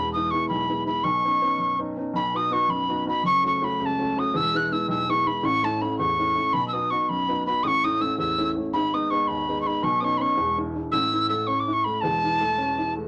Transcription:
Already playing: E1 E2 B5
0.13 G#3 B3 E4 D#6
0.31 G#3 B3 E4 C#6
0.48 B1 B5
0.69 G#3 B3 E4
0.86 G#3 B3 E4 B5
1.04 B1 B2 C#6
1.25 B3 C#4 D#4
1.41 B3 C#4 D#4
1.58 F#2
1.78 B3 C#4 D#4
1.97 B3 C#4 D#4
2.13 B1 B2 B5
2.34 B3 D#4 F#4 D#6
2.51 B3 D#4 F#4 C#6
2.68 F#2 B5
2.89 B3 D#4 F#4
3.06 B3 D#4 F#4 B5
3.23 F#1 F#2 C#6
3.44 A3 C#4 F#4 C#6
3.62 A3 C#4 F#4 B5
3.80 C#2 B5
3.86 A5
3.98 A3 C#4 F#4
4.17 A3 C#4 F#4 D#6
4.34 E1 E2 E6
4.54 G#3 B3 E4 F#6
4.71 G#3 B3 E4 E6
4.88 B1 E6
5.09 G#3 B3 E4 C#6
5.26 G#3 B3 E4 B5
5.43 A1 A2 C#6
5.63 A3 C#4 E4 A5
5.82 A3 C#4 E4 B5
5.98 E2 C#6
6.19 A3 C#4 E4
6.36 A3 C#4 E4
6.53 B1 B2 B5
6.68 E6
6.73 B3 D#4 F#4 D#6
6.90 B3 D#4 F#4 C#6
7.03 C#6
7.09 F#2 B5
7.28 B3 D#4 F#4
7.46 B3 D#4 F#4 B5
7.63 A1 A2 D#6
7.67 C#6
7.84 A3 C#4 E4 D#6
8.00 A3 C#4 E4 E6
8.18 E2 E6
8.38 A3 C#4 E4
8.57 A3 C#4 E4
8.73 G#1 G#2 B5
8.93 G#3 B3 D#4 D#6
9.10 G#3 B3 D#4 C#6
9.22 C#6
9.28 D#2 B5
9.48 G#3 B3 D#4
9.62 G#3 B3 D#4 C#6
9.67 B5
9.82 B1 B2 C#6
10.01 B3 C#4 D#4 C#6 D#6
10.18 B3 C#4 D#4 B5 C#6
10.37 E1 E2
10.57 G#3 D4 E4
10.75 G#3 D4 E4
10.92 A1 A2 E6
11.13 E3
11.29 A3 E6
11.47 C#4 C#6
11.60 D6
11.68 E4
11.73 C#6
11.84 A3 B5
11.94 B5
12.01 E1 E2 A5
12.24 E3
12.41 A3
12.58 C#4
12.78 E4
12.96 A3

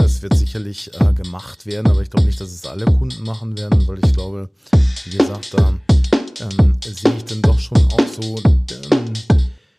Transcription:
0.08 tambourine
0.31 kick, tambourine
0.46 tambourine
0.54 tambourine
0.78 tambourine
0.93 tambourine
1.01 kick, tambourine
1.24 tambourine
1.39 tambourine
1.48 tambourine
1.71 tambourine
1.86 kick, tambourine
1.94 tambourine
2.17 kick, tambourine
2.32 tambourine
2.40 tambourine
2.64 tambourine
2.79 tambourine
2.87 kick, tambourine
3.10 tambourine
3.25 tambourine
3.34 tambourine
3.57 tambourine
3.72 kick, tambourine
3.80 tambourine
4.03 kick, tambourine
4.18 tambourine
4.73 kick, crash, tambourine
4.96 open hi-hat, tambourine
5.11 closed hi-hat, tambourine
5.20 snare
5.35 closed hi-hat
5.43 open hi-hat, tambourine
5.58 kick, cross-stick, closed hi-hat, tambourine
5.66 tambourine
5.89 kick, open hi-hat, tambourine
6.04 closed hi-hat, tambourine
6.13 snare, tambourine
6.28 closed hi-hat
6.36 open hi-hat, tambourine
6.51 closed hi-hat, tambourine
6.59 kick, tambourine
6.82 open hi-hat, tambourine
6.97 closed hi-hat, tambourine
7.05 snare
7.20 closed hi-hat
7.29 open hi-hat, tambourine
7.44 kick, cross-stick, closed hi-hat, tambourine
7.52 tambourine
7.75 kick, open hi-hat, tambourine
7.90 closed hi-hat, tambourine
7.99 snare
8.13 closed hi-hat
8.22 open hi-hat, tambourine
8.37 closed hi-hat, tambourine
8.45 kick, tambourine
8.68 open hi-hat, tambourine
8.83 closed hi-hat, tambourine
8.92 snare
9.07 closed hi-hat
9.15 open hi-hat, tambourine
9.30 kick, cross-stick, closed hi-hat, tambourine
9.38 tambourine

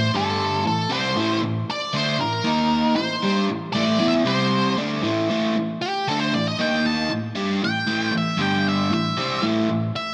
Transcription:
Already playing: C5
0.14 G2 D3 G3 A4
0.65 A2 E3 A4
0.90 C3 G3 C4 C5
1.17 A2 E3 A3
1.42 A2 E3
1.71 D5
1.94 D3 A3 D4 C5
2.19 A2 E3 A#4
2.44 D#3 A#3 D#4
2.96 A2 E3 C5
3.23 G3 D4 G4
3.49 A2 E3
3.73 A2 E3 A3 D5
4.00 E3 B3 E4
4.08 E5
4.24 C3 G3 C4 C5
4.77 D3 A3 D4
5.03 A2 E3 A3
5.29 A2 E3 A3
5.56 A2 E3
5.82 G4
6.08 D3 A3 D4 A4
6.20 C5
6.33 A2 E3 D5
6.48 D#5
6.59 D#3 A#3 D#4 G5
6.86 A5
7.10 A2 E3
7.36 G3 D4 G4
7.62 A2 E3 G5
7.87 A2 E3 A3
8.12 A2 E3
8.18 E5
8.37 G2 D3 G3
8.42 G5
8.69 E5
8.91 A2 E3 E5
9.17 C3 G3 C4
9.42 A2 E3 A3
9.69 A2 E3
9.96 E5

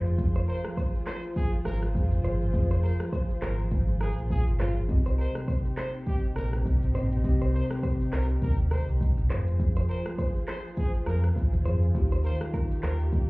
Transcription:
Already playing: F1 F3 F4 G#4 C5
0.06 shaker
0.18 kick, shaker
0.36 C5, shaker
0.48 A#4 C5
0.65 cross-stick, shaker
0.77 C5, kick, shaker
0.95 shaker
1.07 C5, cross-stick, clap, shaker
1.23 shaker
1.36 G#4, kick, shaker
1.53 shaker
1.65 G#1 A#4, cross-stick
1.83 cross-stick, shaker
1.95 F1, kick, shaker
2.12 mid tom, shaker
2.23 G#1 F3 F4 G#4 C5, mid tom, shaker
2.41 shaker
2.52 F1 F3 F4 G#4 C5, kick, shaker
2.71 C5, shaker
2.83 A#4 C5, open hi-hat, shaker
3.00 cross-stick, shaker
3.13 C5, kick, shaker
3.31 shaker
3.42 G#1 A#4 C5, cross-stick, clap, shaker
3.59 shaker
3.71 G#1, kick, shaker
3.88 shaker
4.01 G#4 A#4, cross-stick, open hi-hat, shaker
4.18 A#1, shaker
4.30 G#4, kick, shaker
4.47 G#1, mid tom, shaker
4.58 F3 F4 G#4 C5, cross-stick, clap, mid tom, shaker
4.77 G1, shaker
4.88 C2 C3 C4 D#4 G4 D#5, kick, shaker
5.06 C5, shaker
5.18 A#4 C5
5.35 cross-stick, shaker
5.48 C5, kick, shaker
5.66 shaker
5.77 C5, cross-stick, clap, shaker
5.94 shaker
6.06 G4, kick, shaker
6.23 shaker
6.36 A#1 A#4, cross-stick
6.53 cross-stick, shaker
6.66 C2, kick, shaker
6.82 mid tom, shaker
6.94 A#1 C3 C4 G4 C5 D#5, mid tom, shaker
7.12 shaker
7.23 C2 C3 C4 G4 D#5, kick, shaker
7.42 C5, shaker
7.54 A#4 C5
7.71 cross-stick, shaker
7.83 C5, kick, shaker
8.01 shaker
8.13 C2 A#4 C5, cross-stick, clap, shaker
8.29 shaker
8.42 D#2 A#4, kick, shaker
8.58 shaker
8.71 A#4 C5, cross-stick
8.89 C2, shaker
9.01 kick, shaker
9.18 C2, mid tom, shaker
9.29 F1 F3 F4 G#4 C5, clap, mid tom, shaker
9.47 shaker
9.60 kick, shaker
9.77 C5, shaker
9.89 A#4 C5
10.06 cross-stick, shaker
10.18 C5, kick, shaker
10.36 shaker
10.48 C5, cross-stick, clap, shaker
10.64 shaker
10.77 G#4, kick, shaker
10.94 shaker
11.06 F2 A#4, cross-stick
11.24 cross-stick, shaker
11.36 D#2, kick, shaker
11.53 mid tom, shaker
11.64 F2 F3 F4 G#4 C5, mid tom, shaker
11.83 shaker
11.94 D#2 D#3 D#4 F4 G4, kick, shaker
12.12 C5, shaker
12.24 A#4 C5, open hi-hat, shaker
12.41 cross-stick, shaker
12.54 A#4, kick, shaker
12.71 shaker
12.83 D#2 A#4 C5, cross-stick, clap, shaker
12.99 shaker
13.12 kick, shaker

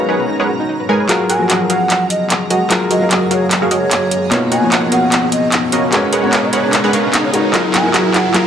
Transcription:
Already playing: G#2 F#3 G#3 B3 C#4 F#4 A#4 B4 C#5 A#5
0.09 G#3 D#4 G#4 A#4 B4 C#5 F#5
0.20 B4
0.29 D#4
0.40 G#3 G#4 A#4 B4 C#5 F#5
0.49 F#4
0.60 D#4
0.69 D#4
0.80 B4
0.89 G#3 D#4 G#4 A#4 B4 C#5 G#5
1.00 B4
1.08 F#2 C#3 F#3 G#3 F4 F#4 G#4 A#4 F5 A#5, clap, closed hi-hat, riser
1.29 F#3 F#4 G#4 A#4 F#5 G#5, closed hi-hat
1.38 F3 F#3 G#4 A#4
1.49 F#3 F#4 G#4 A#4 F#5, clap, closed hi-hat
1.70 F#3 F#4 G#4 A#4 F5 F#5, closed hi-hat
1.90 clap, closed hi-hat
2.10 D#5, closed hi-hat
2.30 clap, closed hi-hat
2.50 F#3 F#4 G#4 A#4 D#5 F#5, closed hi-hat
2.70 F#3 F4 G#4 A#4, clap, closed hi-hat
2.91 F#3 F#4 G#4 A#4 D#5 F5, closed hi-hat
2.99 F#3 G#4 A#4 F5
3.11 F#3 F#4 G#4 A#4 D#5, clap, closed hi-hat
3.31 F#3 F#4 G#4 A#4 C#5 F5, closed hi-hat
3.51 clap, closed hi-hat
3.62 F#3 F#4 G#4 A#4 F5
3.71 F#3 F#4 G#4 A#4 C#5 D#5, closed hi-hat
3.91 clap, closed hi-hat
4.11 closed hi-hat
4.31 B2 A#3 B3 C#4 D#4 F4 F#4 A#4 C#5 D#5 F5, clap, closed hi-hat
4.52 B3 F#4 A#4 C#5 D#5 F#5 G#5, closed hi-hat
4.60 B2 F3 A#3 D#4
4.64 C#5
4.72 B3 F#4 A#4 C#5 D#5 F#5, clap, closed hi-hat
4.92 B3 F#4 A#4 C#5 D#5 F5 F#5, closed hi-hat
5.12 clap, closed hi-hat
5.32 D#5, closed hi-hat
5.52 clap, closed hi-hat
5.72 B3 F#4 A#4 C#5 D#5 F5, closed hi-hat
5.92 G#2 G#3 B3 F#4 A#4 B4 C#5, clap, closed hi-hat
6.13 G#3 G#4 A#4 B4 C#5 F#5, closed hi-hat
6.22 G#3 B3 F#4 C#5 A#5
6.33 G#3 G#4 A#4 B4 C#5 F5, clap, closed hi-hat
6.44 D#5
6.53 G#3 G#4 A#4 B4 C#5 F#5, closed hi-hat
6.64 C#5
6.73 clap, closed hi-hat
6.84 G#3 G#4 A#4 B4 C#5 F#5
6.93 G#3 G#4 A#4 B4 C#5 F5, closed hi-hat
7.13 clap, closed hi-hat
7.24 C#5
7.33 G#3 F#4 A#4 B4 C#5, closed hi-hat
7.53 F#2 F#3 G#3 F4 F#4 G#4 A#4 F5, clap, closed hi-hat
7.74 F#3 F#4 G#4 A#4 F#5 G#5, clap, closed hi-hat
7.83 F#3 F4 G#4 A#4
7.94 F#3 F#4 G#4 A#4 F#5, clap, closed hi-hat
8.14 F#3 F#4 G#4 A#4 F5 F#5, clap, closed hi-hat
8.33 F#3 F4 F#4 G#4 A#4 F5, clap, closed hi-hat

